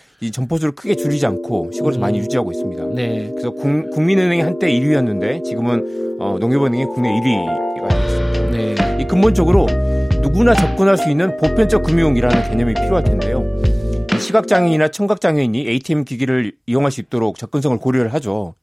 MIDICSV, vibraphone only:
0, 0, Header, 1, 2, 480
1, 0, Start_track
1, 0, Tempo, 882353
1, 460, Time_signature, 4, 2, 24, 8
1, 8037, End_track
2, 0, Start_track
2, 0, Title_t, "Vibraphone"
2, 0, Program_c, 0, 11
2, 455, Note_on_c, 0, 60, 62
2, 460, Note_on_c, 0, 65, 67
2, 466, Note_on_c, 0, 69, 59
2, 468, Note_on_c, 0, 70, 53
2, 474, Note_on_c, 0, 74, 67
2, 554, Control_c, 0, 64, 127
2, 937, Note_off_c, 0, 60, 0
2, 940, Note_off_c, 0, 65, 0
2, 942, Note_on_c, 0, 59, 67
2, 943, Note_off_c, 0, 69, 0
2, 944, Note_off_c, 0, 70, 0
2, 946, Control_c, 0, 64, 0
2, 946, Note_on_c, 0, 65, 62
2, 947, Note_off_c, 0, 74, 0
2, 951, Note_on_c, 0, 67, 67
2, 955, Note_on_c, 0, 70, 54
2, 959, Note_on_c, 0, 75, 79
2, 1038, Control_c, 0, 64, 127
2, 1408, Note_on_c, 0, 60, 64
2, 1417, Note_on_c, 0, 63, 58
2, 1418, Note_off_c, 0, 67, 0
2, 1421, Note_off_c, 0, 59, 0
2, 1423, Note_off_c, 0, 65, 0
2, 1424, Note_on_c, 0, 67, 59
2, 1426, Control_c, 0, 64, 0
2, 1427, Note_off_c, 0, 70, 0
2, 1429, Note_off_c, 0, 75, 0
2, 1435, Note_on_c, 0, 70, 60
2, 1442, Note_on_c, 0, 75, 70
2, 1508, Control_c, 0, 64, 127
2, 2355, Note_off_c, 0, 60, 0
2, 2359, Note_off_c, 0, 63, 0
2, 2363, Note_off_c, 0, 67, 0
2, 2368, Note_off_c, 0, 70, 0
2, 2372, Note_off_c, 0, 75, 0
2, 2375, Note_on_c, 0, 60, 74
2, 2378, Note_on_c, 0, 65, 68
2, 2382, Note_on_c, 0, 67, 65
2, 2386, Note_on_c, 0, 70, 67
2, 2387, Control_c, 0, 64, 0
2, 2390, Note_on_c, 0, 75, 83
2, 2495, Control_c, 0, 64, 127
2, 3083, Note_on_c, 0, 58, 57
2, 3087, Note_off_c, 0, 65, 0
2, 3093, Note_off_c, 0, 67, 0
2, 3093, Note_on_c, 0, 65, 54
2, 3097, Note_off_c, 0, 60, 0
2, 3099, Note_on_c, 0, 67, 59
2, 3103, Note_off_c, 0, 70, 0
2, 3105, Note_off_c, 0, 75, 0
2, 3106, Control_c, 0, 64, 0
2, 3110, Note_on_c, 0, 69, 59
2, 3117, Note_on_c, 0, 72, 65
2, 3200, Control_c, 0, 64, 127
2, 3567, Note_off_c, 0, 65, 0
2, 3570, Note_off_c, 0, 67, 0
2, 3575, Note_off_c, 0, 69, 0
2, 3579, Note_off_c, 0, 72, 0
2, 3590, Note_on_c, 0, 82, 55
2, 3593, Note_on_c, 0, 74, 52
2, 3732, Note_off_c, 0, 82, 0
2, 3733, Note_off_c, 0, 74, 0
2, 3742, Note_on_c, 0, 81, 66
2, 3745, Note_on_c, 0, 72, 53
2, 3816, Note_off_c, 0, 81, 0
2, 3821, Note_off_c, 0, 72, 0
2, 3822, Note_on_c, 0, 79, 68
2, 3822, Note_on_c, 0, 81, 73
2, 3826, Note_on_c, 0, 70, 62
2, 3965, Note_off_c, 0, 81, 0
2, 3967, Note_off_c, 0, 79, 0
2, 3970, Note_off_c, 0, 70, 0
2, 3979, Note_on_c, 0, 79, 55
2, 3980, Note_on_c, 0, 77, 63
2, 3985, Note_on_c, 0, 69, 49
2, 4051, Note_off_c, 0, 77, 0
2, 4056, Note_off_c, 0, 79, 0
2, 4057, Note_on_c, 0, 74, 61
2, 4057, Note_on_c, 0, 77, 71
2, 4061, Note_off_c, 0, 69, 0
2, 4061, Note_on_c, 0, 65, 49
2, 4205, Note_off_c, 0, 74, 0
2, 4207, Note_off_c, 0, 65, 0
2, 4217, Note_on_c, 0, 72, 56
2, 4270, Note_off_c, 0, 58, 0
2, 4282, Note_off_c, 0, 77, 0
2, 4292, Note_on_c, 0, 60, 57
2, 4296, Note_on_c, 0, 65, 59
2, 4299, Note_on_c, 0, 69, 60
2, 4306, Control_c, 0, 64, 0
2, 4385, Control_c, 0, 64, 127
2, 4444, Note_off_c, 0, 72, 0
2, 4765, Note_off_c, 0, 65, 0
2, 4769, Note_on_c, 0, 59, 65
2, 4771, Note_on_c, 0, 65, 55
2, 4776, Note_off_c, 0, 60, 0
2, 4779, Note_off_c, 0, 69, 0
2, 4785, Note_on_c, 0, 75, 67
2, 4787, Control_c, 0, 64, 0
2, 4865, Control_c, 0, 64, 127
2, 5252, Note_on_c, 0, 60, 63
2, 5254, Note_off_c, 0, 59, 0
2, 5255, Note_off_c, 0, 65, 0
2, 5260, Note_on_c, 0, 63, 55
2, 5262, Note_off_c, 0, 75, 0
2, 5267, Control_c, 0, 64, 0
2, 5269, Note_on_c, 0, 67, 55
2, 5278, Note_on_c, 0, 70, 55
2, 5286, Note_on_c, 0, 75, 67
2, 5371, Control_c, 0, 64, 127
2, 6196, Note_off_c, 0, 60, 0
2, 6201, Note_off_c, 0, 63, 0
2, 6205, Note_off_c, 0, 67, 0
2, 6210, Note_off_c, 0, 70, 0
2, 6214, Note_off_c, 0, 75, 0
2, 6217, Note_on_c, 0, 60, 65
2, 6223, Note_on_c, 0, 65, 57
2, 6227, Control_c, 0, 64, 0
2, 6227, Note_on_c, 0, 67, 58
2, 6232, Note_on_c, 0, 69, 49
2, 6234, Note_on_c, 0, 75, 68
2, 6266, Note_on_c, 0, 70, 59
2, 6271, Note_off_c, 0, 69, 0
2, 6314, Control_c, 0, 64, 127
2, 6932, Note_on_c, 0, 57, 44
2, 6934, Note_off_c, 0, 65, 0
2, 6938, Note_off_c, 0, 60, 0
2, 6940, Note_on_c, 0, 65, 49
2, 6941, Note_off_c, 0, 67, 0
2, 6946, Control_c, 0, 64, 0
2, 6947, Note_off_c, 0, 75, 0
2, 6948, Note_on_c, 0, 67, 52
2, 6956, Note_on_c, 0, 69, 52
2, 6963, Note_off_c, 0, 70, 0
2, 6965, Note_on_c, 0, 58, 60
2, 6966, Note_on_c, 0, 72, 60
2, 6981, Note_off_c, 0, 57, 0
2, 7033, Control_c, 0, 64, 127
2, 8037, Note_off_c, 0, 58, 0
2, 8037, Note_off_c, 0, 65, 0
2, 8037, Note_off_c, 0, 67, 0
2, 8037, Note_off_c, 0, 69, 0
2, 8037, Note_off_c, 0, 72, 0
2, 8037, End_track
0, 0, End_of_file